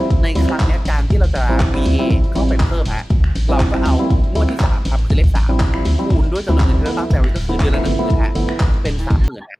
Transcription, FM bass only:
0.35 D2
0.85 A1
1.10 D2
1.35 A1
1.85 D2
2.35 A1
2.85 D1
3.10 D2
3.35 A1
3.85 D2
4.35 D2
4.85 A1
5.10 D2
5.35 A1
5.85 D2
6.49 D2
7.10 G1
7.35 D1
7.85 G1
8.35 G1
8.85 D1
9.10 G1

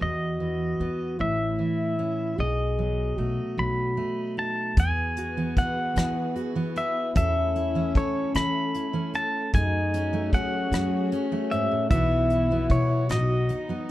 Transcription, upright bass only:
0.01 E2
0.80 E2
1.20 A1
2.39 B1
3.18 B1
3.58 B1
4.77 E2
5.57 E3
5.97 E3
7.16 E2
7.95 E3
8.35 E3
9.54 F#2
10.33 F#3
10.72 F#3
11.91 B1
12.70 B2
13.10 B1

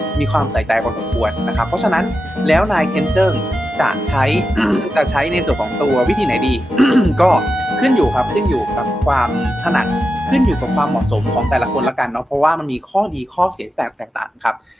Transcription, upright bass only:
0.14 G#1
0.56 D#2
1.12 D#2
1.55 A#1
2.09 D#2
2.54 A#1
3.09 G#1
3.52 D#2
4.08 G#1
4.51 D#2
5.08 G#1
5.50 D#2
6.07 G#1
6.49 D#2
7.05 G#1
7.47 D#2
8.03 G#1
8.46 D#2
9.01 D#2
9.44 A#1
10.01 D#2
10.44 A#1
11.00 G#1
11.42 D#2

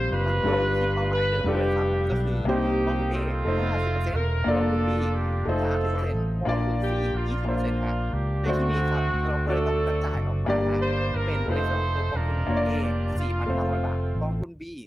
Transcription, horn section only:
0.12 D4 F4 B4
1.13 B4
1.46 B3 D4 G4
2.47 A#3 D#4 G4
3.13 A3 C4 F4
4.15 A#4
4.48 D4 F4 A4
5.16 G4
5.49 C4 D#4 A4
6.82 G4
7.15 F4
7.48 A#3 D4 F4
8.14 G4
8.47 A3 C4 F#4
9.47 C4 F#4 A4
10.81 C5
11.15 A#4
11.49 D#4 A4 C5
12.16 D4 F4 A#4
12.83 G4
13.17 F4
13.50 A3 C4 F4

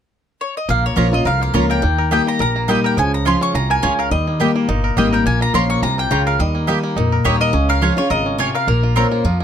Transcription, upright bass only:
0.69 A#1
0.97 A#1
1.25 C2
1.54 C#2
1.83 D#2
2.40 A#1
2.97 C#2
3.54 C2
3.83 C#2
4.11 D#2
4.69 G1
4.97 G#1
5.26 A#1
5.54 A#1
5.82 C2
6.11 C#2
6.39 D#2
6.96 F2
7.25 D#2
7.53 C#2
8.10 G#1
8.67 A#1
9.24 F2

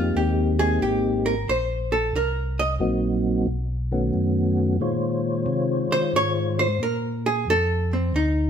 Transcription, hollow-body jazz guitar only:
Already playing: F4
0.17 G4
0.59 G#4
0.82 G4
1.26 A#4
1.49 C5
1.92 A4
2.16 A#4
2.59 D#5
5.92 C5
6.16 C#5
6.59 C5
6.83 A#4
7.26 G#4
7.50 A4
7.93 C4
8.16 D#4

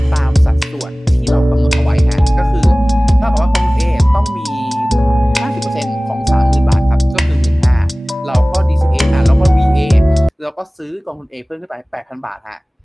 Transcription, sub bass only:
Already playing: C#2
0.36 D2
1.07 B2
1.27 B1
1.53 C#2
1.72 D2
2.18 G#1
2.63 A1
3.54 B1
4.00 C#2
4.91 B1
6.27 C2
7.18 D2
7.63 E2
8.55 D2
9.00 C#2
9.91 D2

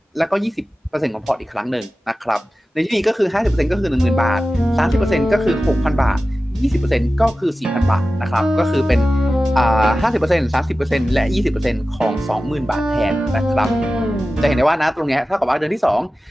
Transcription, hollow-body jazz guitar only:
5.47 F#3 B3 D#4
7.65 F3 A#3 C#4
9.83 D#3 A#3 C#4 F#4
12.01 F3 A3 D4
13.10 F3 A#3 D4
13.82 F3 A#3 D4
14.37 D#3 A#3 D4

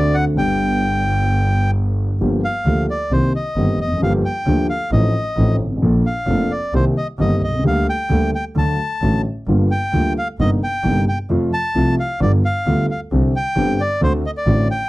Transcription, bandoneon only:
Already playing: D5
0.14 F#5
0.38 G5
2.44 F5
2.90 D5
3.13 C5
3.36 D#5
3.81 D#5
4.03 F5
4.25 G5
4.70 F5
4.92 D#5
6.06 F5
6.51 D5
6.75 C5
6.98 D#5
7.21 D#5
7.44 D#5
7.67 F5
7.89 G5
8.35 G5
8.58 A5
9.71 G5
10.18 F5
10.40 D#5
10.64 G5
11.09 G5
11.53 A5
12.00 F5
12.22 D5
12.45 F5
12.91 F5
13.36 G5
13.81 D5
14.03 C5
14.26 D#5
14.37 D5
14.71 G5

